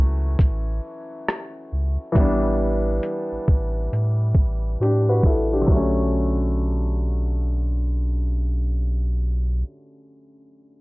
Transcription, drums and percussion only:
0, 0, Header, 1, 2, 480
1, 0, Start_track
1, 0, Key_signature, 2, "minor"
1, 0, Tempo, 882353
1, 1173, Time_signature, 4, 2, 24, 8
1, 5876, End_track
2, 0, Start_track
2, 0, Title_t, "Drums"
2, 212, Note_on_c, 9, 36, 84
2, 221, Note_on_c, 9, 42, 57
2, 267, Note_off_c, 9, 36, 0
2, 275, Note_off_c, 9, 42, 0
2, 699, Note_on_c, 9, 37, 107
2, 706, Note_on_c, 9, 42, 61
2, 753, Note_off_c, 9, 37, 0
2, 760, Note_off_c, 9, 42, 0
2, 1171, Note_on_c, 9, 36, 103
2, 1176, Note_on_c, 9, 42, 52
2, 1226, Note_off_c, 9, 36, 0
2, 1231, Note_off_c, 9, 42, 0
2, 1648, Note_on_c, 9, 42, 72
2, 1703, Note_off_c, 9, 42, 0
2, 1893, Note_on_c, 9, 36, 76
2, 1948, Note_off_c, 9, 36, 0
2, 2139, Note_on_c, 9, 42, 53
2, 2193, Note_off_c, 9, 42, 0
2, 2364, Note_on_c, 9, 36, 72
2, 2419, Note_off_c, 9, 36, 0
2, 2626, Note_on_c, 9, 42, 59
2, 2680, Note_off_c, 9, 42, 0
2, 2847, Note_on_c, 9, 36, 86
2, 2901, Note_off_c, 9, 36, 0
2, 3089, Note_on_c, 9, 36, 97
2, 3143, Note_off_c, 9, 36, 0
2, 5876, End_track
0, 0, End_of_file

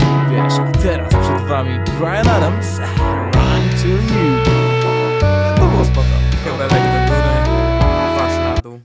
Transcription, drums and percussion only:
0, 0, Header, 1, 2, 480
1, 0, Start_track
1, 0, Tempo, 744325
1, 2158, Time_signature, 12, 3, 24, 8
1, 5550, End_track
2, 0, Start_track
2, 0, Title_t, "Drums"
2, 0, Note_on_c, 9, 42, 82
2, 13, Note_on_c, 9, 38, 102
2, 65, Note_off_c, 9, 42, 0
2, 77, Note_off_c, 9, 38, 0
2, 477, Note_on_c, 9, 42, 57
2, 479, Note_on_c, 9, 36, 71
2, 542, Note_off_c, 9, 42, 0
2, 544, Note_off_c, 9, 36, 0
2, 717, Note_on_c, 9, 42, 70
2, 718, Note_on_c, 9, 36, 68
2, 782, Note_off_c, 9, 42, 0
2, 783, Note_off_c, 9, 36, 0
2, 1202, Note_on_c, 9, 42, 57
2, 1266, Note_off_c, 9, 42, 0
2, 1441, Note_on_c, 9, 42, 67
2, 1453, Note_on_c, 9, 38, 90
2, 1505, Note_off_c, 9, 42, 0
2, 1518, Note_off_c, 9, 38, 0
2, 1915, Note_on_c, 9, 36, 63
2, 1918, Note_on_c, 9, 42, 52
2, 1979, Note_off_c, 9, 36, 0
2, 1982, Note_off_c, 9, 42, 0
2, 2149, Note_on_c, 9, 49, 92
2, 2149, Note_on_c, 9, 51, 80
2, 2154, Note_on_c, 9, 36, 100
2, 2213, Note_off_c, 9, 49, 0
2, 2213, Note_off_c, 9, 51, 0
2, 2218, Note_off_c, 9, 36, 0
2, 2396, Note_on_c, 9, 51, 50
2, 2461, Note_off_c, 9, 51, 0
2, 2634, Note_on_c, 9, 51, 53
2, 2646, Note_on_c, 9, 38, 27
2, 2698, Note_off_c, 9, 51, 0
2, 2710, Note_off_c, 9, 38, 0
2, 2870, Note_on_c, 9, 51, 80
2, 2882, Note_on_c, 9, 38, 94
2, 2934, Note_off_c, 9, 51, 0
2, 2946, Note_off_c, 9, 38, 0
2, 3106, Note_on_c, 9, 51, 57
2, 3170, Note_off_c, 9, 51, 0
2, 3356, Note_on_c, 9, 51, 55
2, 3420, Note_off_c, 9, 51, 0
2, 3590, Note_on_c, 9, 51, 77
2, 3591, Note_on_c, 9, 36, 97
2, 3655, Note_off_c, 9, 51, 0
2, 3656, Note_off_c, 9, 36, 0
2, 3833, Note_on_c, 9, 51, 68
2, 3897, Note_off_c, 9, 51, 0
2, 4075, Note_on_c, 9, 51, 54
2, 4140, Note_off_c, 9, 51, 0
2, 4318, Note_on_c, 9, 51, 74
2, 4330, Note_on_c, 9, 38, 104
2, 4382, Note_off_c, 9, 51, 0
2, 4394, Note_off_c, 9, 38, 0
2, 4561, Note_on_c, 9, 51, 57
2, 4625, Note_off_c, 9, 51, 0
2, 4805, Note_on_c, 9, 51, 49
2, 4870, Note_off_c, 9, 51, 0
2, 5036, Note_on_c, 9, 36, 102
2, 5040, Note_on_c, 9, 51, 70
2, 5100, Note_off_c, 9, 36, 0
2, 5104, Note_off_c, 9, 51, 0
2, 5278, Note_on_c, 9, 51, 50
2, 5343, Note_off_c, 9, 51, 0
2, 5521, Note_on_c, 9, 51, 53
2, 5550, Note_off_c, 9, 51, 0
2, 5550, End_track
0, 0, End_of_file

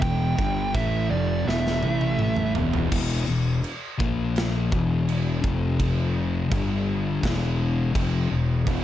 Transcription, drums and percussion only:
0, 0, Header, 1, 2, 480
1, 0, Start_track
1, 0, Key_signature, 1, "minor"
1, 0, Tempo, 720288
1, 19, Time_signature, 4, 2, 24, 8
1, 5889, End_track
2, 0, Start_track
2, 0, Title_t, "Drums"
2, 11, Note_on_c, 9, 49, 56
2, 13, Note_on_c, 9, 36, 112
2, 78, Note_off_c, 9, 49, 0
2, 80, Note_off_c, 9, 36, 0
2, 256, Note_on_c, 9, 36, 109
2, 323, Note_off_c, 9, 36, 0
2, 496, Note_on_c, 9, 36, 103
2, 497, Note_on_c, 9, 49, 54
2, 563, Note_off_c, 9, 36, 0
2, 564, Note_off_c, 9, 49, 0
2, 991, Note_on_c, 9, 38, 57
2, 1057, Note_off_c, 9, 38, 0
2, 1111, Note_on_c, 9, 38, 55
2, 1178, Note_off_c, 9, 38, 0
2, 1217, Note_on_c, 9, 48, 75
2, 1283, Note_off_c, 9, 48, 0
2, 1340, Note_on_c, 9, 48, 64
2, 1406, Note_off_c, 9, 48, 0
2, 1458, Note_on_c, 9, 47, 88
2, 1525, Note_off_c, 9, 47, 0
2, 1576, Note_on_c, 9, 45, 79
2, 1642, Note_off_c, 9, 45, 0
2, 1700, Note_on_c, 9, 43, 102
2, 1766, Note_off_c, 9, 43, 0
2, 1823, Note_on_c, 9, 43, 94
2, 1889, Note_off_c, 9, 43, 0
2, 1944, Note_on_c, 9, 49, 71
2, 1944, Note_on_c, 9, 57, 124
2, 1945, Note_on_c, 9, 36, 107
2, 2011, Note_off_c, 9, 49, 0
2, 2011, Note_off_c, 9, 57, 0
2, 2012, Note_off_c, 9, 36, 0
2, 2426, Note_on_c, 9, 49, 56
2, 2493, Note_off_c, 9, 49, 0
2, 2666, Note_on_c, 9, 36, 114
2, 2733, Note_off_c, 9, 36, 0
2, 2905, Note_on_c, 9, 49, 54
2, 2919, Note_on_c, 9, 38, 111
2, 2971, Note_off_c, 9, 49, 0
2, 2985, Note_off_c, 9, 38, 0
2, 3147, Note_on_c, 9, 36, 109
2, 3214, Note_off_c, 9, 36, 0
2, 3389, Note_on_c, 9, 49, 58
2, 3456, Note_off_c, 9, 49, 0
2, 3624, Note_on_c, 9, 36, 118
2, 3691, Note_off_c, 9, 36, 0
2, 3862, Note_on_c, 9, 49, 59
2, 3864, Note_on_c, 9, 36, 102
2, 3929, Note_off_c, 9, 49, 0
2, 3930, Note_off_c, 9, 36, 0
2, 4341, Note_on_c, 9, 49, 64
2, 4343, Note_on_c, 9, 36, 113
2, 4407, Note_off_c, 9, 49, 0
2, 4409, Note_off_c, 9, 36, 0
2, 4819, Note_on_c, 9, 49, 68
2, 4821, Note_on_c, 9, 36, 101
2, 4833, Note_on_c, 9, 38, 100
2, 4886, Note_off_c, 9, 49, 0
2, 4887, Note_off_c, 9, 36, 0
2, 4900, Note_off_c, 9, 38, 0
2, 5299, Note_on_c, 9, 36, 104
2, 5300, Note_on_c, 9, 49, 67
2, 5366, Note_off_c, 9, 36, 0
2, 5367, Note_off_c, 9, 49, 0
2, 5776, Note_on_c, 9, 49, 70
2, 5777, Note_on_c, 9, 36, 110
2, 5842, Note_off_c, 9, 49, 0
2, 5843, Note_off_c, 9, 36, 0
2, 5889, End_track
0, 0, End_of_file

